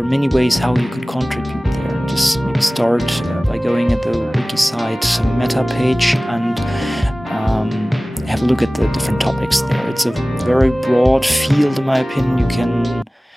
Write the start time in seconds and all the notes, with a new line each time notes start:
Already playing: F3 A#3 C4 D4 G4 A#4
0.10 closed hi-hat
0.29 F3 A#3 C4 D4 G4, kick, closed hi-hat, tambourine
0.55 A#1, snare, closed hi-hat, tambourine
0.76 snare, closed hi-hat, tambourine
1.00 closed hi-hat
1.20 D2 G4, closed hi-hat, tambourine
1.45 closed hi-hat, tambourine
1.63 C2 D#3 A#3 C4 D4 D#4 G4 A#4 D5, kick, closed hi-hat, tambourine
1.90 closed hi-hat
2.10 closed hi-hat, tambourine
2.34 C2, closed hi-hat, tambourine
2.55 snare, closed hi-hat, tambourine
2.77 muted clean electric guitar stroke, closed hi-hat
2.93 D#5
2.98 A#1 D#3 A#3 C4 D4 D#4 G4 A#4 D5, closed hi-hat, tambourine
3.24 F2, closed hi-hat, tambourine
3.44 C5, kick, closed hi-hat, tambourine
3.67 C4 D4 D#4 A#4, closed hi-hat
3.88 kick, closed hi-hat, tambourine
4.12 D#2, muted clean electric guitar stroke, closed hi-hat, tambourine
4.32 G4, muted clean electric guitar stroke, snare, closed hi-hat, tambourine
4.56 muted clean electric guitar stroke, closed hi-hat
4.77 D4 F4 G4 A#4, closed hi-hat, tambourine
5.03 A#1, closed hi-hat, tambourine
5.22 A#1 F3 A#3 C4 D4 G4, kick, closed hi-hat, tambourine
5.48 closed hi-hat
5.68 closed hi-hat, tambourine
5.92 A#1, closed hi-hat, tambourine
6.13 snare, closed hi-hat, tambourine
6.35 muted clean electric guitar stroke, closed hi-hat
6.56 G1 F3 A#3 C4 D4 F4 G4 A#4, closed hi-hat, tambourine
6.82 D2, closed hi-hat, tambourine
7.03 kick, closed hi-hat, tambourine
7.25 D4 F4 G4 A#4, closed hi-hat
7.46 F3 A#3 C4 D4 G4, kick, closed hi-hat, tambourine
7.70 muted clean electric guitar stroke, snare, closed hi-hat, tambourine
7.90 muted clean electric guitar stroke, snare, closed hi-hat, tambourine
8.15 D2, muted clean electric guitar stroke, closed hi-hat
8.35 G4, muted clean electric guitar stroke, closed hi-hat, tambourine
8.61 closed hi-hat, tambourine
8.80 C2 D#3 A#3 C4 D4 D#4 G4 A#4 C5 D5, kick, closed hi-hat, tambourine
9.06 closed hi-hat
9.26 closed hi-hat, tambourine
9.50 C2, closed hi-hat, tambourine
9.70 muted clean electric guitar stroke, snare, closed hi-hat, tambourine
9.94 muted clean electric guitar stroke, closed hi-hat
10.10 D#5
10.14 A#1 D#3 A#3 C4 D4 D#4 G4 A#4 C5 D5, closed hi-hat, tambourine
10.40 F2, closed hi-hat, tambourine
10.61 C5, kick, closed hi-hat, tambourine
10.83 D4 D#4 A#4 C5, closed hi-hat
11.06 kick, closed hi-hat, tambourine
11.28 D#2, muted clean electric guitar stroke, closed hi-hat, tambourine
11.49 G4, muted clean electric guitar stroke, snare, closed hi-hat, tambourine
11.73 muted clean electric guitar stroke, closed hi-hat
11.94 D4 F4 G4 A#4, closed hi-hat, tambourine
12.19 A#1, closed hi-hat, tambourine
12.39 A#1 F3 A#3 C4 D4 G4, kick, closed hi-hat, tambourine
12.64 closed hi-hat
12.85 closed hi-hat, tambourine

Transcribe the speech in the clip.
are many ways how you could contribute there, and just maybe start uh, by going at the WikiCite meta page and um, have a look at the different topics there. It's a very broad field, in my opinion. You can